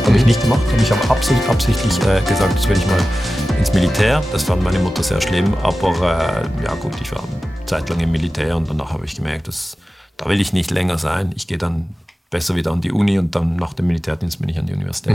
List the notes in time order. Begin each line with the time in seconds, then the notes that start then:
Already playing: F3 C4 D4 C5 D5 E5
0.05 kick, clap, closed hi-hat, tambourine, cabasa
0.18 muted clean electric guitar stroke, closed hi-hat, tambourine
0.30 muted fingered electric bass stroke, open hi-hat, ride, cabasa
0.43 D2, closed hi-hat, tambourine, cabasa
0.53 D#4 F#4 C5, muted clean electric guitar stroke, kick, closed hi-hat, tambourine, cabasa
0.67 D2 D#4 F#4 C5 D#5, closed hi-hat, tambourine, cabasa
0.79 A1, cross-stick, open hi-hat, ride, cabasa
0.92 D#4 F#4 C5 D5, closed hi-hat, tambourine, cabasa
1.03 D2, kick, clap, closed hi-hat, tambourine, cabasa
1.17 cross-stick, closed hi-hat, tambourine, cabasa
1.27 G1 A#3 F4 G4 A4 A#4 F5 A5, open hi-hat, ride, cabasa
1.41 closed hi-hat, tambourine, cabasa
1.52 G1, kick, closed hi-hat, tambourine, cabasa
1.66 cross-stick, closed hi-hat, tambourine, cabasa
1.77 open hi-hat, ride, cabasa
1.91 F2, cross-stick, closed hi-hat, tambourine, cabasa
2.02 kick, clap, closed hi-hat, tambourine, cabasa
2.14 muted clean electric guitar stroke, closed hi-hat, tambourine, cabasa
2.25 A#3 D4 F4 A4 A#4 D5 A5, muted fingered electric bass stroke, open hi-hat, ride, cabasa
2.40 A#1, closed hi-hat, tambourine, cabasa
2.51 kick, closed hi-hat, tambourine, cabasa
2.63 A#2 F4 A4 A#4 D5, closed hi-hat, tambourine, cabasa
2.75 F2, open hi-hat, ride, cabasa
2.88 F2 F4 A4 A#4 D5, cross-stick, closed hi-hat, tambourine, cabasa
3.00 kick, clap, closed hi-hat, tambourine, cabasa
3.13 closed hi-hat, tambourine, cabasa
3.24 A#1, open hi-hat, ride, cabasa
3.38 D2, closed hi-hat, tambourine, cabasa
3.48 D2 F3 C4 D4 E4 F4 C5 E5, kick, closed hi-hat, tambourine
3.62 closed hi-hat, tambourine
3.73 muted clean electric guitar stroke, open hi-hat
3.87 C2 E4 F4 C5, closed hi-hat, tambourine
3.98 kick, clap, closed hi-hat
4.12 closed hi-hat, tambourine
4.23 muted fingered electric bass stroke, open hi-hat
4.36 D2, muted clean electric guitar stroke, closed hi-hat, tambourine
4.47 D#4 F#4 C5 D5, muted clean electric guitar stroke, kick, closed hi-hat
4.60 D2 D#4 F#4 C5, closed hi-hat, tambourine
4.72 A1, open hi-hat
4.86 muted fingered electric bass stroke, closed hi-hat, tambourine
4.96 D2 D#4 F#4 C5, kick, clap, closed hi-hat
5.10 closed hi-hat, tambourine
5.20 G1 A#3 F4 G4 A4 A#4 A5, open hi-hat
5.35 closed hi-hat, tambourine
5.46 G1, kick, closed hi-hat, tambourine
5.59 closed hi-hat, tambourine
5.70 muted clean electric guitar stroke, open hi-hat
5.83 F2 F4 A4 A#4, closed hi-hat, tambourine
5.95 kick, clap, closed hi-hat
6.09 closed hi-hat, tambourine
6.19 A#3 D4 F4 A4 A#4 A5, muted fingered electric bass stroke, open hi-hat
6.33 A#1, closed hi-hat, tambourine
6.44 kick, closed hi-hat
6.57 A#2 D4 A4 A#4, closed hi-hat, tambourine
6.69 F2, open hi-hat
6.82 F2, closed hi-hat, tambourine
6.93 D4 A4 A#4, kick, clap, closed hi-hat
7.07 closed hi-hat
7.18 A#1, open hi-hat
7.31 D2, closed hi-hat, tambourine
7.42 D2 F3 D4 E4 F4 C5 E5, kick, closed hi-hat
7.56 closed hi-hat
7.67 muted clean electric guitar stroke, open hi-hat
7.80 C2 E4 F4 C5, closed hi-hat
7.92 kick, clap, closed hi-hat
8.05 closed hi-hat
8.16 muted fingered electric bass stroke, open hi-hat
8.29 D2, muted clean electric guitar stroke, closed hi-hat, tambourine
8.40 D#4 F#4 C5 D5, muted clean electric guitar stroke, kick, closed hi-hat
8.54 D2 D#4 F#4 C5, closed hi-hat
8.65 A1, open hi-hat
8.79 closed hi-hat
8.90 D2 D#4 F#4 C5, kick, clap, closed hi-hat
9.04 closed hi-hat
9.14 G1 A#3 F4 G4 A4, open hi-hat
9.28 closed hi-hat
9.39 G1, kick, closed hi-hat
9.53 closed hi-hat
9.63 muted clean electric guitar stroke, open hi-hat
9.77 F2 A#3 F4 A4, closed hi-hat
9.88 kick, clap, closed hi-hat
10.02 closed hi-hat
10.12 A#3 D4 F4 A4, muted fingered electric bass stroke, open hi-hat
10.27 A#1, closed hi-hat
10.38 kick, closed hi-hat
10.50 A#2 A#3 D4 A4, closed hi-hat
10.62 F2, open hi-hat
10.76 F2, closed hi-hat
10.87 kick, clap, closed hi-hat
11.01 closed hi-hat
11.12 A#1, open hi-hat
11.25 D2, closed hi-hat